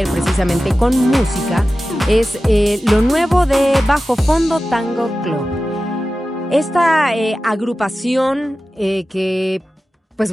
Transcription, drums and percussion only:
0.05 open hi-hat loud
0.05 mid tom medium
0.05 ride medium
0.16 closed hi-hat medium
0.27 kick loud
0.27 clap loud
0.27 closed hi-hat medium
0.38 closed hi-hat medium
0.49 open hi-hat loud
0.49 ride medium
0.60 closed hi-hat medium
0.70 kick loud
0.70 closed hi-hat medium
0.81 closed hi-hat medium
0.92 open hi-hat loud
0.92 ride medium
1.03 closed hi-hat medium
1.14 kick loud
1.14 clap loud
1.14 closed hi-hat medium
1.25 closed hi-hat medium
1.36 open hi-hat loud
1.36 ride medium
1.47 closed hi-hat medium
1.57 kick loud
1.57 closed hi-hat medium
1.68 closed hi-hat medium
1.79 open hi-hat loud
1.79 ride medium
1.90 closed hi-hat medium
1.90 mid tom medium
2.01 kick loud
2.01 clap loud
2.01 closed hi-hat medium
2.12 closed hi-hat medium
2.23 open hi-hat loud
2.23 ride medium
2.34 closed hi-hat medium
2.44 kick loud
2.44 closed hi-hat medium
2.55 closed hi-hat medium
2.66 open hi-hat loud
2.66 ride medium
2.77 closed hi-hat medium
2.88 kick loud
2.88 clap loud
2.88 closed hi-hat medium
2.99 closed hi-hat medium
3.10 open hi-hat loud
3.10 mid tom medium
3.10 ride medium
3.20 closed hi-hat medium
3.31 kick loud
3.31 closed hi-hat medium
3.42 closed hi-hat medium
3.53 clap medium
3.53 open hi-hat loud
3.53 mid tom medium
3.53 ride medium
3.64 closed hi-hat medium
3.75 kick loud
3.75 clap loud
3.75 closed hi-hat medium
3.86 closed hi-hat medium
3.97 open hi-hat loud
3.97 ride medium
4.07 open hi-hat medium
4.18 kick loud
4.18 crash medium

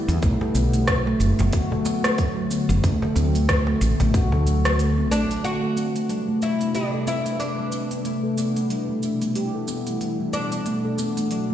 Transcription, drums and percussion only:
0.09 open hi-hat soft
0.09 shaker soft
0.22 kick loud
0.22 open hi-hat medium
0.22 shaker soft
0.41 cajon bass medium
0.55 cajon slap medium
0.55 open hi-hat soft
0.55 shaker medium
0.74 open hi-hat soft
0.74 shaker soft
0.88 kick loud
0.88 cross-stick medium
0.88 open hi-hat medium
0.88 shaker soft
1.07 cajon slap medium
1.20 shaker medium
1.39 cajon bass medium
1.39 open hi-hat soft
1.39 shaker soft
1.53 kick loud
1.53 open hi-hat medium
1.53 shaker soft
1.72 cajon bass medium
1.85 cajon slap medium
1.85 open hi-hat soft
1.85 shaker medium
2.04 cross-stick medium
2.04 open hi-hat soft
2.04 shaker soft
2.18 kick loud
2.18 open hi-hat soft
2.18 shaker soft
2.51 shaker medium
2.70 open hi-hat soft
2.70 shaker soft
2.84 kick loud
2.84 open hi-hat medium
2.84 shaker soft
3.02 cajon bass medium
3.02 cajon slap medium
3.16 cajon slap medium
3.16 open hi-hat soft
3.16 shaker medium
3.35 open hi-hat soft
3.35 shaker soft
3.49 kick loud
3.49 cross-stick medium
3.49 open hi-hat medium
3.49 shaker soft
3.67 cajon slap medium
3.81 open hi-hat soft
3.81 shaker medium
4.00 cajon bass medium
4.00 open hi-hat soft
4.00 shaker soft
4.14 kick loud
4.14 open hi-hat medium
4.14 shaker soft
4.32 cajon bass medium
4.47 open hi-hat soft
4.47 shaker medium
4.65 cross-stick medium
4.65 open hi-hat soft
4.65 shaker soft
4.79 open hi-hat medium
4.79 shaker soft
5.12 shaker medium
5.31 open hi-hat soft
5.31 shaker soft
5.45 open hi-hat soft
5.45 shaker soft
5.77 open hi-hat soft
5.77 shaker medium
5.96 open hi-hat soft
5.96 shaker soft
6.09 open hi-hat soft
6.09 shaker soft
6.42 shaker medium
6.61 open hi-hat soft
6.61 shaker soft
6.75 open hi-hat medium
6.75 shaker soft
7.07 open hi-hat soft
7.07 shaker medium
7.26 open hi-hat soft
7.26 shaker soft
7.40 open hi-hat soft
7.40 shaker soft
7.72 shaker medium
7.91 open hi-hat soft
7.91 shaker soft
8.05 open hi-hat soft
8.05 shaker soft
8.38 open hi-hat soft
8.38 shaker medium
8.56 open hi-hat soft
8.56 shaker soft
8.70 open hi-hat soft
8.70 shaker soft
9.03 shaker medium
9.22 open hi-hat soft
9.22 shaker soft
9.35 open hi-hat medium
9.35 shaker soft
9.68 open hi-hat soft
9.68 shaker medium
9.87 open hi-hat soft
9.87 shaker soft
10.01 open hi-hat soft
10.01 shaker soft
10.33 shaker medium
10.52 open hi-hat soft
10.52 shaker soft
10.66 open hi-hat soft
10.66 shaker soft
10.98 open hi-hat soft
10.98 shaker medium
11.17 open hi-hat soft
11.17 shaker soft
11.31 open hi-hat soft
11.31 shaker soft

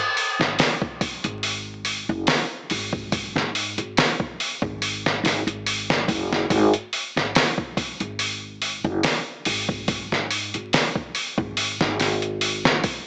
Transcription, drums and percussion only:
0.17 open hi-hat medium
0.41 snare medium
0.59 snare loud
0.59 open hi-hat medium
0.82 kick medium
1.01 kick medium
1.01 open hi-hat medium
1.24 closed hi-hat soft
1.43 open hi-hat medium
1.85 open hi-hat medium
2.27 snare loud
2.27 open hi-hat medium
2.70 open hi-hat medium
2.93 kick medium
3.12 kick loud
3.12 open hi-hat medium
3.36 snare soft
3.55 open hi-hat medium
3.78 closed hi-hat soft
3.97 snare loud
3.97 open hi-hat medium
4.20 kick medium
4.40 open hi-hat medium
4.62 kick medium
4.82 open hi-hat medium
5.06 snare medium
5.25 snare soft
5.25 open hi-hat medium
5.48 closed hi-hat soft
5.66 open hi-hat medium
5.90 snare loud
6.08 kick medium
6.08 open hi-hat medium
6.33 snare soft
6.50 kick loud
6.50 open hi-hat medium
6.73 closed hi-hat soft
6.93 open hi-hat medium
7.17 snare soft
7.35 snare loud
7.35 open hi-hat medium
7.58 kick medium
7.77 kick medium
7.77 open hi-hat medium
8.00 closed hi-hat soft
8.19 open hi-hat medium
8.62 open hi-hat medium
9.03 snare loud
9.03 open hi-hat medium
9.45 open hi-hat medium
9.69 kick medium
9.88 kick loud
9.88 open hi-hat medium
10.12 snare soft
10.31 open hi-hat medium
10.54 closed hi-hat soft
10.73 snare loud
10.73 open hi-hat medium
10.95 kick medium
11.15 open hi-hat medium
11.38 kick loud
11.57 open hi-hat medium
11.81 snare medium
12.00 snare soft
12.00 open hi-hat medium
12.22 closed hi-hat soft
12.41 open hi-hat loud
12.65 snare loud
12.84 kick loud
12.84 open hi-hat medium

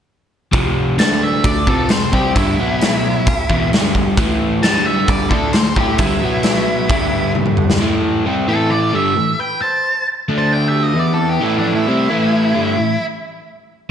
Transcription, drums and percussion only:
0.53 kick medium
0.53 open hi-hat soft
0.99 snare medium
0.99 open hi-hat soft
1.44 kick medium
1.44 open hi-hat soft
1.67 kick medium
1.89 snare medium
1.89 open hi-hat soft
2.13 kick medium
2.36 kick medium
2.36 open hi-hat soft
2.81 snare loud
2.81 open hi-hat soft
3.27 kick loud
3.27 open hi-hat soft
3.50 kick medium
3.73 snare medium
3.73 open hi-hat soft
3.95 kick medium
4.17 kick medium
4.17 open hi-hat soft
4.63 snare loud
4.63 open hi-hat soft
5.08 kick loud
5.08 open hi-hat soft
5.31 kick medium
5.53 snare medium
5.53 open hi-hat soft
5.76 kick medium
5.98 kick medium
5.98 open hi-hat soft
6.43 snare medium
6.43 open hi-hat soft
6.89 kick loud
6.89 open hi-hat soft
7.35 high tom soft
7.46 mid tom soft
7.57 mid tom medium
7.70 snare medium

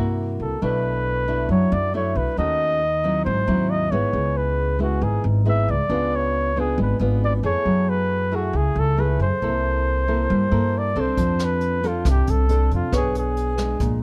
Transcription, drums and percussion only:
11.17 kick medium
11.17 closed hi-hat medium
11.39 cross-stick medium
11.39 closed hi-hat soft
11.61 closed hi-hat soft
11.83 closed hi-hat soft
12.05 kick medium
12.05 cross-stick soft
12.05 closed hi-hat medium
12.27 closed hi-hat soft
12.49 closed hi-hat soft
12.71 closed hi-hat soft
12.93 kick soft
12.93 cross-stick medium
12.93 closed hi-hat soft
13.15 closed hi-hat soft
13.37 closed hi-hat soft
13.58 cross-stick soft
13.58 closed hi-hat soft
13.80 kick medium
13.80 closed hi-hat medium

